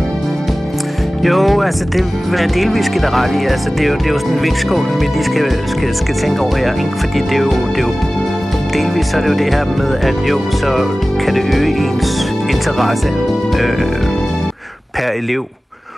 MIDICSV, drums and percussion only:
0, 0, Header, 1, 2, 480
1, 0, Start_track
1, 0, Tempo, 502092
1, 1901, Time_signature, 4, 2, 24, 8
1, 13868, End_track
2, 0, Start_track
2, 0, Title_t, "Drums"
2, 110, Note_on_c, 9, 63, 73
2, 205, Note_off_c, 9, 63, 0
2, 213, Note_on_c, 9, 46, 61
2, 213, Note_on_c, 9, 54, 63
2, 216, Note_on_c, 9, 62, 39
2, 309, Note_off_c, 9, 46, 0
2, 309, Note_off_c, 9, 54, 0
2, 311, Note_off_c, 9, 62, 0
2, 351, Note_on_c, 9, 42, 39
2, 356, Note_on_c, 9, 63, 75
2, 446, Note_off_c, 9, 42, 0
2, 452, Note_off_c, 9, 63, 0
2, 452, Note_on_c, 9, 54, 93
2, 458, Note_on_c, 9, 62, 29
2, 461, Note_on_c, 9, 36, 109
2, 463, Note_on_c, 9, 42, 70
2, 473, Note_on_c, 9, 38, 96
2, 547, Note_off_c, 9, 54, 0
2, 554, Note_off_c, 9, 62, 0
2, 557, Note_off_c, 9, 36, 0
2, 558, Note_off_c, 9, 42, 0
2, 569, Note_off_c, 9, 38, 0
2, 596, Note_on_c, 9, 63, 60
2, 692, Note_off_c, 9, 63, 0
2, 698, Note_on_c, 9, 54, 59
2, 702, Note_on_c, 9, 46, 64
2, 702, Note_on_c, 9, 64, 70
2, 794, Note_off_c, 9, 54, 0
2, 797, Note_off_c, 9, 46, 0
2, 798, Note_off_c, 9, 64, 0
2, 835, Note_on_c, 9, 42, 44
2, 843, Note_on_c, 9, 38, 35
2, 931, Note_off_c, 9, 42, 0
2, 937, Note_on_c, 9, 54, 47
2, 939, Note_off_c, 9, 38, 0
2, 939, Note_on_c, 9, 36, 105
2, 950, Note_on_c, 9, 38, 50
2, 1032, Note_off_c, 9, 54, 0
2, 1034, Note_off_c, 9, 36, 0
2, 1046, Note_off_c, 9, 38, 0
2, 1174, Note_on_c, 9, 54, 57
2, 1177, Note_on_c, 9, 62, 35
2, 1177, Note_on_c, 9, 63, 67
2, 1180, Note_on_c, 9, 48, 75
2, 1269, Note_off_c, 9, 54, 0
2, 1272, Note_off_c, 9, 62, 0
2, 1272, Note_off_c, 9, 63, 0
2, 1276, Note_off_c, 9, 48, 0
2, 1317, Note_on_c, 9, 48, 56
2, 1409, Note_on_c, 9, 54, 79
2, 1411, Note_on_c, 9, 62, 36
2, 1412, Note_off_c, 9, 48, 0
2, 1417, Note_on_c, 9, 36, 105
2, 1418, Note_on_c, 9, 47, 91
2, 1505, Note_off_c, 9, 54, 0
2, 1507, Note_off_c, 9, 62, 0
2, 1513, Note_off_c, 9, 36, 0
2, 1514, Note_off_c, 9, 47, 0
2, 1657, Note_on_c, 9, 62, 38
2, 1657, Note_on_c, 9, 63, 78
2, 1657, Note_on_c, 9, 64, 78
2, 1659, Note_on_c, 9, 43, 97
2, 1752, Note_off_c, 9, 62, 0
2, 1752, Note_off_c, 9, 63, 0
2, 1752, Note_off_c, 9, 64, 0
2, 1755, Note_off_c, 9, 43, 0
2, 1794, Note_on_c, 9, 43, 83
2, 1890, Note_off_c, 9, 43, 0
2, 1897, Note_on_c, 9, 62, 33
2, 1897, Note_on_c, 9, 64, 84
2, 1901, Note_on_c, 9, 36, 102
2, 1903, Note_on_c, 9, 49, 99
2, 1992, Note_off_c, 9, 62, 0
2, 1992, Note_off_c, 9, 64, 0
2, 1996, Note_off_c, 9, 36, 0
2, 1998, Note_off_c, 9, 49, 0
2, 2033, Note_on_c, 9, 63, 69
2, 2129, Note_off_c, 9, 63, 0
2, 2134, Note_on_c, 9, 54, 58
2, 2137, Note_on_c, 9, 46, 62
2, 2143, Note_on_c, 9, 62, 40
2, 2230, Note_off_c, 9, 54, 0
2, 2232, Note_off_c, 9, 46, 0
2, 2239, Note_off_c, 9, 62, 0
2, 2278, Note_on_c, 9, 42, 46
2, 2282, Note_on_c, 9, 63, 83
2, 2373, Note_off_c, 9, 42, 0
2, 2377, Note_off_c, 9, 63, 0
2, 2378, Note_on_c, 9, 54, 91
2, 2384, Note_on_c, 9, 36, 115
2, 2386, Note_on_c, 9, 42, 66
2, 2397, Note_on_c, 9, 38, 106
2, 2473, Note_off_c, 9, 54, 0
2, 2480, Note_off_c, 9, 36, 0
2, 2482, Note_off_c, 9, 42, 0
2, 2492, Note_off_c, 9, 38, 0
2, 2621, Note_on_c, 9, 54, 51
2, 2625, Note_on_c, 9, 46, 57
2, 2625, Note_on_c, 9, 62, 30
2, 2625, Note_on_c, 9, 64, 66
2, 2717, Note_off_c, 9, 54, 0
2, 2720, Note_off_c, 9, 46, 0
2, 2721, Note_off_c, 9, 62, 0
2, 2721, Note_off_c, 9, 64, 0
2, 2759, Note_on_c, 9, 42, 44
2, 2768, Note_on_c, 9, 38, 37
2, 2855, Note_off_c, 9, 42, 0
2, 2859, Note_on_c, 9, 54, 50
2, 2861, Note_on_c, 9, 36, 99
2, 2861, Note_on_c, 9, 42, 54
2, 2863, Note_off_c, 9, 38, 0
2, 2873, Note_on_c, 9, 62, 33
2, 2954, Note_off_c, 9, 54, 0
2, 2956, Note_off_c, 9, 36, 0
2, 2957, Note_off_c, 9, 42, 0
2, 2969, Note_off_c, 9, 62, 0
2, 3096, Note_on_c, 9, 62, 37
2, 3096, Note_on_c, 9, 63, 75
2, 3099, Note_on_c, 9, 54, 55
2, 3104, Note_on_c, 9, 46, 69
2, 3192, Note_off_c, 9, 62, 0
2, 3192, Note_off_c, 9, 63, 0
2, 3194, Note_off_c, 9, 54, 0
2, 3200, Note_off_c, 9, 46, 0
2, 3238, Note_on_c, 9, 42, 46
2, 3333, Note_off_c, 9, 42, 0
2, 3334, Note_on_c, 9, 54, 85
2, 3336, Note_on_c, 9, 62, 44
2, 3339, Note_on_c, 9, 42, 68
2, 3340, Note_on_c, 9, 36, 106
2, 3351, Note_on_c, 9, 38, 124
2, 3429, Note_off_c, 9, 54, 0
2, 3432, Note_off_c, 9, 62, 0
2, 3434, Note_off_c, 9, 42, 0
2, 3435, Note_off_c, 9, 36, 0
2, 3446, Note_off_c, 9, 38, 0
2, 3585, Note_on_c, 9, 62, 37
2, 3585, Note_on_c, 9, 63, 85
2, 3585, Note_on_c, 9, 64, 89
2, 3588, Note_on_c, 9, 46, 61
2, 3681, Note_off_c, 9, 62, 0
2, 3681, Note_off_c, 9, 63, 0
2, 3681, Note_off_c, 9, 64, 0
2, 3684, Note_off_c, 9, 46, 0
2, 3721, Note_on_c, 9, 42, 44
2, 3817, Note_off_c, 9, 42, 0
2, 3822, Note_on_c, 9, 54, 32
2, 3822, Note_on_c, 9, 64, 77
2, 3823, Note_on_c, 9, 36, 111
2, 3826, Note_on_c, 9, 42, 76
2, 3917, Note_off_c, 9, 64, 0
2, 3918, Note_off_c, 9, 54, 0
2, 3919, Note_off_c, 9, 36, 0
2, 3921, Note_off_c, 9, 42, 0
2, 3956, Note_on_c, 9, 63, 69
2, 4052, Note_off_c, 9, 63, 0
2, 4055, Note_on_c, 9, 46, 68
2, 4060, Note_on_c, 9, 54, 64
2, 4062, Note_on_c, 9, 62, 43
2, 4151, Note_off_c, 9, 46, 0
2, 4155, Note_off_c, 9, 54, 0
2, 4157, Note_off_c, 9, 62, 0
2, 4200, Note_on_c, 9, 42, 39
2, 4201, Note_on_c, 9, 63, 82
2, 4295, Note_off_c, 9, 42, 0
2, 4296, Note_off_c, 9, 63, 0
2, 4300, Note_on_c, 9, 54, 92
2, 4307, Note_on_c, 9, 36, 105
2, 4308, Note_on_c, 9, 42, 66
2, 4319, Note_on_c, 9, 38, 117
2, 4395, Note_off_c, 9, 54, 0
2, 4403, Note_off_c, 9, 36, 0
2, 4404, Note_off_c, 9, 42, 0
2, 4415, Note_off_c, 9, 38, 0
2, 4540, Note_on_c, 9, 54, 52
2, 4546, Note_on_c, 9, 62, 31
2, 4546, Note_on_c, 9, 64, 72
2, 4549, Note_on_c, 9, 46, 58
2, 4635, Note_off_c, 9, 54, 0
2, 4641, Note_off_c, 9, 62, 0
2, 4641, Note_off_c, 9, 64, 0
2, 4645, Note_off_c, 9, 46, 0
2, 4682, Note_on_c, 9, 42, 48
2, 4691, Note_on_c, 9, 38, 32
2, 4778, Note_off_c, 9, 42, 0
2, 4780, Note_on_c, 9, 42, 55
2, 4781, Note_on_c, 9, 54, 56
2, 4784, Note_on_c, 9, 36, 104
2, 4786, Note_off_c, 9, 38, 0
2, 4876, Note_off_c, 9, 42, 0
2, 4877, Note_off_c, 9, 54, 0
2, 4879, Note_off_c, 9, 36, 0
2, 5023, Note_on_c, 9, 62, 38
2, 5023, Note_on_c, 9, 63, 79
2, 5024, Note_on_c, 9, 46, 67
2, 5024, Note_on_c, 9, 54, 60
2, 5118, Note_off_c, 9, 62, 0
2, 5118, Note_off_c, 9, 63, 0
2, 5119, Note_off_c, 9, 46, 0
2, 5119, Note_off_c, 9, 54, 0
2, 5161, Note_on_c, 9, 42, 42
2, 5257, Note_off_c, 9, 42, 0
2, 5257, Note_on_c, 9, 54, 87
2, 5263, Note_on_c, 9, 62, 38
2, 5264, Note_on_c, 9, 36, 113
2, 5266, Note_on_c, 9, 42, 64
2, 5278, Note_on_c, 9, 38, 127
2, 5353, Note_off_c, 9, 54, 0
2, 5359, Note_off_c, 9, 62, 0
2, 5360, Note_off_c, 9, 36, 0
2, 5361, Note_off_c, 9, 42, 0
2, 5373, Note_off_c, 9, 38, 0
2, 5497, Note_on_c, 9, 54, 34
2, 5509, Note_on_c, 9, 62, 34
2, 5509, Note_on_c, 9, 63, 82
2, 5509, Note_on_c, 9, 64, 90
2, 5512, Note_on_c, 9, 46, 63
2, 5593, Note_off_c, 9, 54, 0
2, 5605, Note_off_c, 9, 62, 0
2, 5605, Note_off_c, 9, 63, 0
2, 5605, Note_off_c, 9, 64, 0
2, 5608, Note_off_c, 9, 46, 0
2, 5646, Note_on_c, 9, 42, 46
2, 5742, Note_off_c, 9, 42, 0
2, 5745, Note_on_c, 9, 62, 36
2, 5745, Note_on_c, 9, 64, 82
2, 5747, Note_on_c, 9, 36, 102
2, 5749, Note_on_c, 9, 42, 71
2, 5749, Note_on_c, 9, 54, 36
2, 5840, Note_off_c, 9, 62, 0
2, 5840, Note_off_c, 9, 64, 0
2, 5842, Note_off_c, 9, 36, 0
2, 5844, Note_off_c, 9, 54, 0
2, 5845, Note_off_c, 9, 42, 0
2, 5880, Note_on_c, 9, 63, 68
2, 5976, Note_off_c, 9, 63, 0
2, 5982, Note_on_c, 9, 54, 61
2, 5986, Note_on_c, 9, 46, 60
2, 5989, Note_on_c, 9, 62, 38
2, 6077, Note_off_c, 9, 54, 0
2, 6081, Note_off_c, 9, 46, 0
2, 6084, Note_off_c, 9, 62, 0
2, 6123, Note_on_c, 9, 63, 80
2, 6124, Note_on_c, 9, 42, 41
2, 6219, Note_off_c, 9, 63, 0
2, 6220, Note_off_c, 9, 42, 0
2, 6220, Note_on_c, 9, 54, 88
2, 6223, Note_on_c, 9, 62, 29
2, 6231, Note_on_c, 9, 36, 115
2, 6232, Note_on_c, 9, 42, 62
2, 6242, Note_on_c, 9, 38, 120
2, 6316, Note_off_c, 9, 54, 0
2, 6319, Note_off_c, 9, 62, 0
2, 6326, Note_off_c, 9, 36, 0
2, 6327, Note_off_c, 9, 42, 0
2, 6338, Note_off_c, 9, 38, 0
2, 6463, Note_on_c, 9, 64, 75
2, 6467, Note_on_c, 9, 54, 62
2, 6474, Note_on_c, 9, 46, 56
2, 6558, Note_off_c, 9, 64, 0
2, 6562, Note_off_c, 9, 54, 0
2, 6570, Note_off_c, 9, 46, 0
2, 6604, Note_on_c, 9, 42, 50
2, 6698, Note_on_c, 9, 54, 56
2, 6700, Note_off_c, 9, 42, 0
2, 6704, Note_on_c, 9, 42, 58
2, 6705, Note_on_c, 9, 36, 96
2, 6794, Note_off_c, 9, 54, 0
2, 6800, Note_off_c, 9, 42, 0
2, 6801, Note_off_c, 9, 36, 0
2, 6936, Note_on_c, 9, 62, 38
2, 6936, Note_on_c, 9, 63, 79
2, 6937, Note_on_c, 9, 54, 53
2, 6947, Note_on_c, 9, 46, 70
2, 7031, Note_off_c, 9, 62, 0
2, 7031, Note_off_c, 9, 63, 0
2, 7032, Note_off_c, 9, 54, 0
2, 7043, Note_off_c, 9, 46, 0
2, 7083, Note_on_c, 9, 42, 48
2, 7176, Note_on_c, 9, 54, 81
2, 7178, Note_off_c, 9, 42, 0
2, 7179, Note_on_c, 9, 62, 41
2, 7183, Note_on_c, 9, 42, 68
2, 7184, Note_on_c, 9, 36, 113
2, 7196, Note_on_c, 9, 38, 124
2, 7272, Note_off_c, 9, 54, 0
2, 7274, Note_off_c, 9, 62, 0
2, 7279, Note_off_c, 9, 36, 0
2, 7279, Note_off_c, 9, 42, 0
2, 7291, Note_off_c, 9, 38, 0
2, 7416, Note_on_c, 9, 54, 38
2, 7425, Note_on_c, 9, 63, 93
2, 7425, Note_on_c, 9, 64, 86
2, 7432, Note_on_c, 9, 46, 59
2, 7512, Note_off_c, 9, 54, 0
2, 7521, Note_off_c, 9, 63, 0
2, 7521, Note_off_c, 9, 64, 0
2, 7528, Note_off_c, 9, 46, 0
2, 7567, Note_on_c, 9, 42, 44
2, 7663, Note_off_c, 9, 42, 0
2, 7665, Note_on_c, 9, 54, 38
2, 7665, Note_on_c, 9, 64, 83
2, 7668, Note_on_c, 9, 36, 96
2, 7670, Note_on_c, 9, 42, 69
2, 7761, Note_off_c, 9, 54, 0
2, 7761, Note_off_c, 9, 64, 0
2, 7763, Note_off_c, 9, 36, 0
2, 7765, Note_off_c, 9, 42, 0
2, 7801, Note_on_c, 9, 63, 72
2, 7896, Note_off_c, 9, 63, 0
2, 7896, Note_on_c, 9, 54, 66
2, 7904, Note_on_c, 9, 46, 60
2, 7992, Note_off_c, 9, 54, 0
2, 8000, Note_off_c, 9, 46, 0
2, 8045, Note_on_c, 9, 42, 42
2, 8046, Note_on_c, 9, 63, 80
2, 8138, Note_on_c, 9, 54, 109
2, 8141, Note_off_c, 9, 42, 0
2, 8141, Note_off_c, 9, 63, 0
2, 8150, Note_on_c, 9, 36, 119
2, 8152, Note_on_c, 9, 62, 33
2, 8154, Note_on_c, 9, 42, 67
2, 8164, Note_on_c, 9, 38, 116
2, 8234, Note_off_c, 9, 54, 0
2, 8245, Note_off_c, 9, 36, 0
2, 8247, Note_off_c, 9, 62, 0
2, 8249, Note_off_c, 9, 42, 0
2, 8260, Note_off_c, 9, 38, 0
2, 8382, Note_on_c, 9, 54, 54
2, 8385, Note_on_c, 9, 62, 37
2, 8385, Note_on_c, 9, 64, 73
2, 8391, Note_on_c, 9, 46, 55
2, 8477, Note_off_c, 9, 54, 0
2, 8480, Note_off_c, 9, 62, 0
2, 8480, Note_off_c, 9, 64, 0
2, 8487, Note_off_c, 9, 46, 0
2, 8523, Note_on_c, 9, 42, 49
2, 8619, Note_off_c, 9, 42, 0
2, 8622, Note_on_c, 9, 54, 53
2, 8624, Note_on_c, 9, 36, 111
2, 8624, Note_on_c, 9, 42, 57
2, 8717, Note_off_c, 9, 54, 0
2, 8720, Note_off_c, 9, 36, 0
2, 8720, Note_off_c, 9, 42, 0
2, 8856, Note_on_c, 9, 62, 34
2, 8856, Note_on_c, 9, 63, 82
2, 8860, Note_on_c, 9, 54, 60
2, 8863, Note_on_c, 9, 46, 76
2, 8952, Note_off_c, 9, 62, 0
2, 8952, Note_off_c, 9, 63, 0
2, 8956, Note_off_c, 9, 54, 0
2, 8959, Note_off_c, 9, 46, 0
2, 8996, Note_on_c, 9, 42, 48
2, 9091, Note_off_c, 9, 42, 0
2, 9092, Note_on_c, 9, 54, 93
2, 9102, Note_on_c, 9, 36, 122
2, 9115, Note_on_c, 9, 38, 69
2, 9187, Note_off_c, 9, 54, 0
2, 9197, Note_off_c, 9, 36, 0
2, 9211, Note_off_c, 9, 38, 0
2, 9333, Note_on_c, 9, 54, 39
2, 9345, Note_on_c, 9, 45, 102
2, 9346, Note_on_c, 9, 62, 36
2, 9346, Note_on_c, 9, 63, 88
2, 9346, Note_on_c, 9, 64, 89
2, 9429, Note_off_c, 9, 54, 0
2, 9441, Note_off_c, 9, 45, 0
2, 9442, Note_off_c, 9, 62, 0
2, 9442, Note_off_c, 9, 63, 0
2, 9442, Note_off_c, 9, 64, 0
2, 9480, Note_on_c, 9, 43, 96
2, 9575, Note_off_c, 9, 43, 0
2, 9582, Note_on_c, 9, 54, 39
2, 9582, Note_on_c, 9, 62, 38
2, 9582, Note_on_c, 9, 64, 84
2, 9583, Note_on_c, 9, 36, 104
2, 9583, Note_on_c, 9, 49, 96
2, 9677, Note_off_c, 9, 62, 0
2, 9677, Note_off_c, 9, 64, 0
2, 9678, Note_off_c, 9, 54, 0
2, 9679, Note_off_c, 9, 36, 0
2, 9679, Note_off_c, 9, 49, 0
2, 9718, Note_on_c, 9, 63, 82
2, 9813, Note_off_c, 9, 63, 0
2, 9816, Note_on_c, 9, 46, 65
2, 9816, Note_on_c, 9, 54, 65
2, 9826, Note_on_c, 9, 62, 42
2, 9912, Note_off_c, 9, 46, 0
2, 9912, Note_off_c, 9, 54, 0
2, 9922, Note_off_c, 9, 62, 0
2, 9956, Note_on_c, 9, 42, 43
2, 9964, Note_on_c, 9, 63, 81
2, 10051, Note_off_c, 9, 42, 0
2, 10059, Note_on_c, 9, 54, 113
2, 10060, Note_off_c, 9, 63, 0
2, 10064, Note_on_c, 9, 36, 117
2, 10066, Note_on_c, 9, 42, 67
2, 10068, Note_on_c, 9, 62, 30
2, 10076, Note_on_c, 9, 38, 126
2, 10154, Note_off_c, 9, 54, 0
2, 10160, Note_off_c, 9, 36, 0
2, 10161, Note_off_c, 9, 42, 0
2, 10164, Note_off_c, 9, 62, 0
2, 10172, Note_off_c, 9, 38, 0
2, 10199, Note_on_c, 9, 63, 57
2, 10295, Note_off_c, 9, 63, 0
2, 10304, Note_on_c, 9, 54, 58
2, 10307, Note_on_c, 9, 46, 63
2, 10308, Note_on_c, 9, 62, 32
2, 10400, Note_off_c, 9, 54, 0
2, 10402, Note_off_c, 9, 46, 0
2, 10403, Note_off_c, 9, 62, 0
2, 10435, Note_on_c, 9, 42, 51
2, 10531, Note_off_c, 9, 42, 0
2, 10537, Note_on_c, 9, 42, 65
2, 10538, Note_on_c, 9, 36, 107
2, 10540, Note_on_c, 9, 54, 56
2, 10633, Note_off_c, 9, 42, 0
2, 10634, Note_off_c, 9, 36, 0
2, 10636, Note_off_c, 9, 54, 0
2, 10776, Note_on_c, 9, 62, 34
2, 10776, Note_on_c, 9, 63, 86
2, 10779, Note_on_c, 9, 46, 73
2, 10781, Note_on_c, 9, 54, 58
2, 10872, Note_off_c, 9, 62, 0
2, 10872, Note_off_c, 9, 63, 0
2, 10875, Note_off_c, 9, 46, 0
2, 10876, Note_off_c, 9, 54, 0
2, 10908, Note_on_c, 9, 42, 48
2, 11004, Note_off_c, 9, 42, 0
2, 11012, Note_on_c, 9, 42, 65
2, 11015, Note_on_c, 9, 36, 127
2, 11016, Note_on_c, 9, 54, 89
2, 11024, Note_on_c, 9, 38, 123
2, 11108, Note_off_c, 9, 42, 0
2, 11110, Note_off_c, 9, 36, 0
2, 11112, Note_off_c, 9, 54, 0
2, 11120, Note_off_c, 9, 38, 0
2, 11257, Note_on_c, 9, 54, 36
2, 11259, Note_on_c, 9, 63, 85
2, 11259, Note_on_c, 9, 64, 82
2, 11262, Note_on_c, 9, 46, 61
2, 11352, Note_off_c, 9, 54, 0
2, 11354, Note_off_c, 9, 63, 0
2, 11354, Note_off_c, 9, 64, 0
2, 11358, Note_off_c, 9, 46, 0
2, 11393, Note_on_c, 9, 42, 48
2, 11489, Note_off_c, 9, 42, 0
2, 11494, Note_on_c, 9, 36, 110
2, 11494, Note_on_c, 9, 42, 70
2, 11494, Note_on_c, 9, 62, 39
2, 11494, Note_on_c, 9, 64, 81
2, 11495, Note_on_c, 9, 54, 38
2, 11590, Note_off_c, 9, 36, 0
2, 11590, Note_off_c, 9, 42, 0
2, 11590, Note_off_c, 9, 62, 0
2, 11590, Note_off_c, 9, 64, 0
2, 11591, Note_off_c, 9, 54, 0
2, 11632, Note_on_c, 9, 63, 80
2, 11727, Note_off_c, 9, 63, 0
2, 11729, Note_on_c, 9, 46, 67
2, 11730, Note_on_c, 9, 54, 62
2, 11738, Note_on_c, 9, 62, 40
2, 11824, Note_off_c, 9, 46, 0
2, 11826, Note_off_c, 9, 54, 0
2, 11834, Note_off_c, 9, 62, 0
2, 11868, Note_on_c, 9, 42, 44
2, 11876, Note_on_c, 9, 63, 85
2, 11964, Note_off_c, 9, 42, 0
2, 11969, Note_on_c, 9, 54, 104
2, 11972, Note_off_c, 9, 63, 0
2, 11976, Note_on_c, 9, 36, 115
2, 11976, Note_on_c, 9, 42, 80
2, 11986, Note_on_c, 9, 38, 117
2, 12064, Note_off_c, 9, 54, 0
2, 12071, Note_off_c, 9, 42, 0
2, 12072, Note_off_c, 9, 36, 0
2, 12082, Note_off_c, 9, 38, 0
2, 12111, Note_on_c, 9, 63, 64
2, 12207, Note_off_c, 9, 63, 0
2, 12215, Note_on_c, 9, 54, 57
2, 12216, Note_on_c, 9, 46, 65
2, 12218, Note_on_c, 9, 62, 36
2, 12310, Note_off_c, 9, 54, 0
2, 12311, Note_off_c, 9, 46, 0
2, 12313, Note_off_c, 9, 62, 0
2, 12350, Note_on_c, 9, 42, 51
2, 12445, Note_off_c, 9, 42, 0
2, 12451, Note_on_c, 9, 54, 60
2, 12452, Note_on_c, 9, 36, 108
2, 12452, Note_on_c, 9, 42, 59
2, 12463, Note_on_c, 9, 62, 39
2, 12546, Note_off_c, 9, 54, 0
2, 12547, Note_off_c, 9, 36, 0
2, 12548, Note_off_c, 9, 42, 0
2, 12558, Note_off_c, 9, 62, 0
2, 12687, Note_on_c, 9, 62, 36
2, 12687, Note_on_c, 9, 63, 74
2, 12692, Note_on_c, 9, 54, 65
2, 12694, Note_on_c, 9, 46, 74
2, 12782, Note_off_c, 9, 62, 0
2, 12782, Note_off_c, 9, 63, 0
2, 12788, Note_off_c, 9, 54, 0
2, 12790, Note_off_c, 9, 46, 0
2, 12829, Note_on_c, 9, 42, 50
2, 12924, Note_off_c, 9, 42, 0
2, 12926, Note_on_c, 9, 54, 85
2, 12932, Note_on_c, 9, 36, 127
2, 12937, Note_on_c, 9, 42, 71
2, 12949, Note_on_c, 9, 38, 127
2, 13022, Note_off_c, 9, 54, 0
2, 13027, Note_off_c, 9, 36, 0
2, 13033, Note_off_c, 9, 42, 0
2, 13045, Note_off_c, 9, 38, 0
2, 13172, Note_on_c, 9, 63, 88
2, 13172, Note_on_c, 9, 64, 86
2, 13184, Note_on_c, 9, 46, 67
2, 13267, Note_off_c, 9, 63, 0
2, 13267, Note_off_c, 9, 64, 0
2, 13279, Note_off_c, 9, 46, 0
2, 13313, Note_on_c, 9, 42, 46
2, 13409, Note_off_c, 9, 42, 0
2, 13409, Note_on_c, 9, 62, 38
2, 13409, Note_on_c, 9, 64, 87
2, 13412, Note_on_c, 9, 36, 107
2, 13412, Note_on_c, 9, 54, 35
2, 13413, Note_on_c, 9, 42, 72
2, 13504, Note_off_c, 9, 62, 0
2, 13504, Note_off_c, 9, 64, 0
2, 13507, Note_off_c, 9, 36, 0
2, 13507, Note_off_c, 9, 54, 0
2, 13509, Note_off_c, 9, 42, 0
2, 13546, Note_on_c, 9, 63, 82
2, 13642, Note_off_c, 9, 63, 0
2, 13644, Note_on_c, 9, 54, 69
2, 13650, Note_on_c, 9, 46, 67
2, 13740, Note_off_c, 9, 54, 0
2, 13745, Note_off_c, 9, 46, 0
2, 13790, Note_on_c, 9, 42, 45
2, 13792, Note_on_c, 9, 63, 82
2, 13868, Note_off_c, 9, 42, 0
2, 13868, Note_off_c, 9, 63, 0
2, 13868, End_track
0, 0, End_of_file